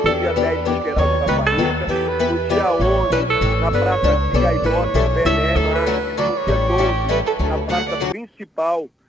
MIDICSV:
0, 0, Header, 1, 5, 480
1, 0, Start_track
1, 0, Key_signature, 2, "major"
1, 0, Tempo, 305966
1, 77, Time_signature, 3, 2, 24, 8
1, 12743, End_track
2, 0, Start_track
2, 0, Title_t, "Alto saxophone"
2, 0, Program_c, 0, 65
2, 92, Note_on_c, 0, 69, 83
2, 214, Note_off_c, 0, 69, 0
2, 371, Note_on_c, 0, 71, 80
2, 1053, Note_on_c, 0, 74, 87
2, 1077, Note_off_c, 0, 71, 0
2, 1525, Note_off_c, 0, 74, 0
2, 1558, Note_on_c, 0, 73, 92
2, 1985, Note_off_c, 0, 73, 0
2, 2020, Note_on_c, 0, 71, 78
2, 2140, Note_off_c, 0, 71, 0
2, 2301, Note_on_c, 0, 69, 89
2, 2735, Note_off_c, 0, 69, 0
2, 2988, Note_on_c, 0, 67, 86
2, 3268, Note_on_c, 0, 71, 90
2, 3291, Note_off_c, 0, 67, 0
2, 3933, Note_off_c, 0, 71, 0
2, 3947, Note_on_c, 0, 74, 92
2, 4419, Note_on_c, 0, 73, 96
2, 4443, Note_off_c, 0, 74, 0
2, 4888, Note_off_c, 0, 73, 0
2, 4905, Note_on_c, 0, 71, 90
2, 5023, Note_off_c, 0, 71, 0
2, 5178, Note_on_c, 0, 69, 89
2, 5614, Note_off_c, 0, 69, 0
2, 5875, Note_on_c, 0, 71, 95
2, 6116, Note_off_c, 0, 71, 0
2, 6150, Note_on_c, 0, 73, 98
2, 6767, Note_off_c, 0, 73, 0
2, 6831, Note_on_c, 0, 74, 94
2, 7261, Note_off_c, 0, 74, 0
2, 7312, Note_on_c, 0, 71, 96
2, 7592, Note_on_c, 0, 73, 91
2, 7616, Note_off_c, 0, 71, 0
2, 8242, Note_off_c, 0, 73, 0
2, 8252, Note_on_c, 0, 76, 101
2, 8730, Note_on_c, 0, 69, 100
2, 8754, Note_off_c, 0, 76, 0
2, 9001, Note_off_c, 0, 69, 0
2, 9025, Note_on_c, 0, 71, 96
2, 9645, Note_off_c, 0, 71, 0
2, 9715, Note_on_c, 0, 74, 95
2, 9992, Note_on_c, 0, 73, 100
2, 10016, Note_off_c, 0, 74, 0
2, 11415, Note_off_c, 0, 73, 0
2, 12743, End_track
3, 0, Start_track
3, 0, Title_t, "Violin"
3, 0, Program_c, 1, 40
3, 10451, Note_on_c, 1, 67, 82
3, 11078, Note_off_c, 1, 67, 0
3, 11139, Note_on_c, 1, 71, 102
3, 11260, Note_off_c, 1, 71, 0
3, 11397, Note_on_c, 1, 69, 77
3, 11488, Note_off_c, 1, 69, 0
3, 12089, Note_on_c, 1, 78, 71
3, 12343, Note_off_c, 1, 78, 0
3, 12366, Note_on_c, 1, 74, 50
3, 12465, Note_off_c, 1, 74, 0
3, 12743, End_track
4, 0, Start_track
4, 0, Title_t, "Steel-string acoustic guitar"
4, 0, Program_c, 2, 25
4, 91, Note_on_c, 2, 52, 62
4, 98, Note_on_c, 2, 59, 67
4, 99, Note_on_c, 2, 62, 70
4, 103, Note_on_c, 2, 67, 72
4, 385, Note_off_c, 2, 52, 0
4, 388, Note_off_c, 2, 59, 0
4, 388, Note_off_c, 2, 62, 0
4, 390, Note_off_c, 2, 67, 0
4, 563, Note_on_c, 2, 59, 89
4, 565, Note_on_c, 2, 52, 83
4, 575, Note_on_c, 2, 62, 91
4, 575, Note_on_c, 2, 67, 95
4, 724, Note_off_c, 2, 59, 0
4, 725, Note_off_c, 2, 52, 0
4, 730, Note_off_c, 2, 62, 0
4, 730, Note_off_c, 2, 67, 0
4, 1023, Note_on_c, 2, 52, 91
4, 1030, Note_on_c, 2, 59, 83
4, 1031, Note_on_c, 2, 62, 83
4, 1042, Note_on_c, 2, 67, 94
4, 1194, Note_off_c, 2, 52, 0
4, 1197, Note_off_c, 2, 59, 0
4, 1198, Note_off_c, 2, 62, 0
4, 1203, Note_off_c, 2, 67, 0
4, 1531, Note_on_c, 2, 51, 62
4, 1531, Note_on_c, 2, 54, 61
4, 1538, Note_on_c, 2, 63, 66
4, 1539, Note_on_c, 2, 59, 61
4, 1543, Note_on_c, 2, 69, 66
4, 1824, Note_off_c, 2, 54, 0
4, 1825, Note_off_c, 2, 51, 0
4, 1828, Note_off_c, 2, 59, 0
4, 1828, Note_off_c, 2, 63, 0
4, 1830, Note_off_c, 2, 69, 0
4, 1996, Note_on_c, 2, 51, 96
4, 2001, Note_on_c, 2, 54, 91
4, 2004, Note_on_c, 2, 63, 106
4, 2005, Note_on_c, 2, 59, 98
4, 2010, Note_on_c, 2, 69, 99
4, 2160, Note_off_c, 2, 51, 0
4, 2163, Note_off_c, 2, 54, 0
4, 2164, Note_off_c, 2, 59, 0
4, 2164, Note_off_c, 2, 63, 0
4, 2167, Note_off_c, 2, 69, 0
4, 2482, Note_on_c, 2, 59, 93
4, 2483, Note_on_c, 2, 51, 86
4, 2487, Note_on_c, 2, 54, 79
4, 2488, Note_on_c, 2, 63, 93
4, 2489, Note_on_c, 2, 69, 93
4, 2643, Note_off_c, 2, 51, 0
4, 2643, Note_off_c, 2, 59, 0
4, 2645, Note_off_c, 2, 54, 0
4, 2646, Note_off_c, 2, 63, 0
4, 2646, Note_off_c, 2, 69, 0
4, 2952, Note_on_c, 2, 59, 64
4, 2955, Note_on_c, 2, 52, 64
4, 2961, Note_on_c, 2, 67, 68
4, 2964, Note_on_c, 2, 64, 66
4, 2966, Note_on_c, 2, 71, 69
4, 3255, Note_off_c, 2, 59, 0
4, 3257, Note_off_c, 2, 52, 0
4, 3259, Note_off_c, 2, 67, 0
4, 3261, Note_off_c, 2, 64, 0
4, 3262, Note_off_c, 2, 71, 0
4, 3440, Note_on_c, 2, 52, 87
4, 3445, Note_on_c, 2, 59, 88
4, 3445, Note_on_c, 2, 64, 93
4, 3449, Note_on_c, 2, 67, 101
4, 3453, Note_on_c, 2, 71, 102
4, 3602, Note_off_c, 2, 52, 0
4, 3604, Note_off_c, 2, 59, 0
4, 3604, Note_off_c, 2, 64, 0
4, 3607, Note_off_c, 2, 67, 0
4, 3609, Note_off_c, 2, 71, 0
4, 3911, Note_on_c, 2, 52, 86
4, 3922, Note_on_c, 2, 59, 91
4, 3925, Note_on_c, 2, 64, 93
4, 3925, Note_on_c, 2, 67, 93
4, 3927, Note_on_c, 2, 71, 99
4, 4078, Note_off_c, 2, 52, 0
4, 4083, Note_off_c, 2, 59, 0
4, 4084, Note_off_c, 2, 64, 0
4, 4085, Note_off_c, 2, 67, 0
4, 4086, Note_off_c, 2, 71, 0
4, 4399, Note_on_c, 2, 52, 68
4, 4399, Note_on_c, 2, 61, 69
4, 4402, Note_on_c, 2, 55, 65
4, 4407, Note_on_c, 2, 64, 71
4, 4408, Note_on_c, 2, 69, 67
4, 4698, Note_off_c, 2, 52, 0
4, 4698, Note_off_c, 2, 61, 0
4, 4700, Note_off_c, 2, 55, 0
4, 4702, Note_off_c, 2, 64, 0
4, 4703, Note_off_c, 2, 69, 0
4, 4888, Note_on_c, 2, 52, 94
4, 4892, Note_on_c, 2, 55, 96
4, 4893, Note_on_c, 2, 61, 95
4, 4895, Note_on_c, 2, 64, 103
4, 4897, Note_on_c, 2, 69, 94
4, 5046, Note_off_c, 2, 52, 0
4, 5048, Note_off_c, 2, 55, 0
4, 5048, Note_off_c, 2, 61, 0
4, 5049, Note_off_c, 2, 64, 0
4, 5050, Note_off_c, 2, 69, 0
4, 5352, Note_on_c, 2, 52, 86
4, 5362, Note_on_c, 2, 55, 79
4, 5362, Note_on_c, 2, 61, 87
4, 5364, Note_on_c, 2, 64, 91
4, 5367, Note_on_c, 2, 69, 95
4, 5518, Note_off_c, 2, 52, 0
4, 5523, Note_off_c, 2, 55, 0
4, 5523, Note_off_c, 2, 61, 0
4, 5524, Note_off_c, 2, 64, 0
4, 5525, Note_off_c, 2, 69, 0
4, 5847, Note_on_c, 2, 55, 65
4, 5854, Note_on_c, 2, 62, 74
4, 5859, Note_on_c, 2, 59, 69
4, 5866, Note_on_c, 2, 69, 73
4, 6142, Note_off_c, 2, 55, 0
4, 6146, Note_off_c, 2, 62, 0
4, 6148, Note_off_c, 2, 59, 0
4, 6152, Note_off_c, 2, 69, 0
4, 6327, Note_on_c, 2, 55, 88
4, 6338, Note_on_c, 2, 59, 89
4, 6338, Note_on_c, 2, 69, 108
4, 6340, Note_on_c, 2, 62, 90
4, 6485, Note_off_c, 2, 55, 0
4, 6491, Note_off_c, 2, 59, 0
4, 6491, Note_off_c, 2, 69, 0
4, 6492, Note_off_c, 2, 62, 0
4, 6808, Note_on_c, 2, 55, 86
4, 6808, Note_on_c, 2, 59, 93
4, 6814, Note_on_c, 2, 62, 91
4, 6818, Note_on_c, 2, 69, 93
4, 6966, Note_off_c, 2, 55, 0
4, 6966, Note_off_c, 2, 59, 0
4, 6969, Note_off_c, 2, 62, 0
4, 6971, Note_off_c, 2, 69, 0
4, 7272, Note_on_c, 2, 52, 68
4, 7283, Note_on_c, 2, 55, 64
4, 7289, Note_on_c, 2, 61, 69
4, 7289, Note_on_c, 2, 64, 72
4, 7290, Note_on_c, 2, 69, 77
4, 7575, Note_off_c, 2, 52, 0
4, 7580, Note_off_c, 2, 55, 0
4, 7583, Note_off_c, 2, 61, 0
4, 7583, Note_off_c, 2, 64, 0
4, 7584, Note_off_c, 2, 69, 0
4, 7753, Note_on_c, 2, 52, 91
4, 7757, Note_on_c, 2, 55, 88
4, 7765, Note_on_c, 2, 61, 90
4, 7767, Note_on_c, 2, 64, 111
4, 7770, Note_on_c, 2, 69, 101
4, 7918, Note_off_c, 2, 52, 0
4, 7920, Note_off_c, 2, 55, 0
4, 7924, Note_off_c, 2, 61, 0
4, 7925, Note_off_c, 2, 64, 0
4, 7927, Note_off_c, 2, 69, 0
4, 8239, Note_on_c, 2, 52, 87
4, 8240, Note_on_c, 2, 55, 96
4, 8251, Note_on_c, 2, 64, 102
4, 8252, Note_on_c, 2, 61, 89
4, 8256, Note_on_c, 2, 69, 98
4, 8401, Note_off_c, 2, 52, 0
4, 8402, Note_off_c, 2, 55, 0
4, 8407, Note_off_c, 2, 64, 0
4, 8408, Note_off_c, 2, 61, 0
4, 8410, Note_off_c, 2, 69, 0
4, 8719, Note_on_c, 2, 50, 60
4, 8720, Note_on_c, 2, 54, 65
4, 8727, Note_on_c, 2, 57, 68
4, 8729, Note_on_c, 2, 61, 77
4, 8729, Note_on_c, 2, 66, 70
4, 9018, Note_off_c, 2, 50, 0
4, 9019, Note_off_c, 2, 54, 0
4, 9022, Note_off_c, 2, 57, 0
4, 9023, Note_off_c, 2, 61, 0
4, 9023, Note_off_c, 2, 66, 0
4, 9197, Note_on_c, 2, 50, 97
4, 9201, Note_on_c, 2, 54, 101
4, 9205, Note_on_c, 2, 57, 105
4, 9207, Note_on_c, 2, 61, 103
4, 9211, Note_on_c, 2, 66, 97
4, 9360, Note_off_c, 2, 50, 0
4, 9362, Note_off_c, 2, 54, 0
4, 9364, Note_off_c, 2, 57, 0
4, 9365, Note_off_c, 2, 61, 0
4, 9367, Note_off_c, 2, 66, 0
4, 9684, Note_on_c, 2, 54, 89
4, 9687, Note_on_c, 2, 50, 84
4, 9691, Note_on_c, 2, 57, 93
4, 9696, Note_on_c, 2, 66, 99
4, 9700, Note_on_c, 2, 61, 101
4, 9844, Note_off_c, 2, 54, 0
4, 9845, Note_off_c, 2, 50, 0
4, 9848, Note_off_c, 2, 57, 0
4, 9850, Note_off_c, 2, 66, 0
4, 9852, Note_off_c, 2, 61, 0
4, 10153, Note_on_c, 2, 52, 63
4, 10160, Note_on_c, 2, 55, 65
4, 10162, Note_on_c, 2, 61, 65
4, 10166, Note_on_c, 2, 64, 68
4, 10170, Note_on_c, 2, 69, 74
4, 10456, Note_off_c, 2, 52, 0
4, 10459, Note_off_c, 2, 55, 0
4, 10460, Note_off_c, 2, 61, 0
4, 10462, Note_off_c, 2, 64, 0
4, 10464, Note_off_c, 2, 69, 0
4, 10638, Note_on_c, 2, 52, 95
4, 10643, Note_on_c, 2, 55, 93
4, 10649, Note_on_c, 2, 69, 101
4, 10651, Note_on_c, 2, 61, 95
4, 10655, Note_on_c, 2, 64, 91
4, 10801, Note_off_c, 2, 52, 0
4, 10804, Note_off_c, 2, 55, 0
4, 10807, Note_off_c, 2, 69, 0
4, 10808, Note_off_c, 2, 61, 0
4, 10810, Note_off_c, 2, 64, 0
4, 11112, Note_on_c, 2, 52, 84
4, 11118, Note_on_c, 2, 55, 91
4, 11124, Note_on_c, 2, 61, 89
4, 11124, Note_on_c, 2, 64, 97
4, 11133, Note_on_c, 2, 69, 101
4, 11279, Note_off_c, 2, 52, 0
4, 11281, Note_off_c, 2, 55, 0
4, 11284, Note_off_c, 2, 61, 0
4, 11285, Note_off_c, 2, 64, 0
4, 11289, Note_off_c, 2, 69, 0
4, 11593, Note_on_c, 2, 50, 67
4, 11597, Note_on_c, 2, 57, 67
4, 11598, Note_on_c, 2, 54, 61
4, 11603, Note_on_c, 2, 61, 63
4, 11610, Note_on_c, 2, 66, 61
4, 11897, Note_off_c, 2, 50, 0
4, 11898, Note_off_c, 2, 57, 0
4, 11899, Note_off_c, 2, 54, 0
4, 11901, Note_off_c, 2, 61, 0
4, 11905, Note_off_c, 2, 66, 0
4, 12057, Note_on_c, 2, 50, 84
4, 12070, Note_on_c, 2, 54, 91
4, 12071, Note_on_c, 2, 57, 86
4, 12072, Note_on_c, 2, 61, 89
4, 12076, Note_on_c, 2, 66, 100
4, 12232, Note_off_c, 2, 50, 0
4, 12238, Note_off_c, 2, 54, 0
4, 12239, Note_off_c, 2, 57, 0
4, 12239, Note_off_c, 2, 61, 0
4, 12241, Note_off_c, 2, 66, 0
4, 12550, Note_on_c, 2, 50, 77
4, 12561, Note_on_c, 2, 54, 92
4, 12561, Note_on_c, 2, 57, 92
4, 12568, Note_on_c, 2, 61, 86
4, 12572, Note_on_c, 2, 66, 97
4, 12719, Note_off_c, 2, 50, 0
4, 12724, Note_off_c, 2, 54, 0
4, 12724, Note_off_c, 2, 57, 0
4, 12728, Note_off_c, 2, 61, 0
4, 12730, Note_off_c, 2, 66, 0
4, 12743, End_track
5, 0, Start_track
5, 0, Title_t, "Upright bass"
5, 0, Program_c, 3, 32
5, 66, Note_on_c, 3, 40, 84
5, 1222, Note_off_c, 3, 40, 0
5, 1514, Note_on_c, 3, 39, 85
5, 1899, Note_off_c, 3, 39, 0
5, 1982, Note_on_c, 3, 37, 88
5, 2397, Note_off_c, 3, 37, 0
5, 2455, Note_on_c, 3, 39, 85
5, 2872, Note_off_c, 3, 39, 0
5, 2937, Note_on_c, 3, 40, 79
5, 4097, Note_off_c, 3, 40, 0
5, 4384, Note_on_c, 3, 33, 83
5, 4773, Note_off_c, 3, 33, 0
5, 4868, Note_on_c, 3, 35, 83
5, 5280, Note_off_c, 3, 35, 0
5, 5351, Note_on_c, 3, 33, 81
5, 5761, Note_off_c, 3, 33, 0
5, 5824, Note_on_c, 3, 31, 80
5, 6213, Note_off_c, 3, 31, 0
5, 6314, Note_on_c, 3, 37, 82
5, 6723, Note_off_c, 3, 37, 0
5, 6794, Note_on_c, 3, 35, 88
5, 7203, Note_off_c, 3, 35, 0
5, 7251, Note_on_c, 3, 33, 82
5, 7645, Note_off_c, 3, 33, 0
5, 7747, Note_on_c, 3, 35, 87
5, 8159, Note_off_c, 3, 35, 0
5, 8235, Note_on_c, 3, 37, 89
5, 8644, Note_off_c, 3, 37, 0
5, 8713, Note_on_c, 3, 38, 84
5, 9867, Note_off_c, 3, 38, 0
5, 10150, Note_on_c, 3, 33, 85
5, 11306, Note_off_c, 3, 33, 0
5, 11600, Note_on_c, 3, 38, 76
5, 12743, Note_off_c, 3, 38, 0
5, 12743, End_track
0, 0, End_of_file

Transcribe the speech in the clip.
No dia 10, Coqueiral de Taparica. No dia 11, na Praça de Gaivotas, Bené Marques, no dia 12, na Praça Principal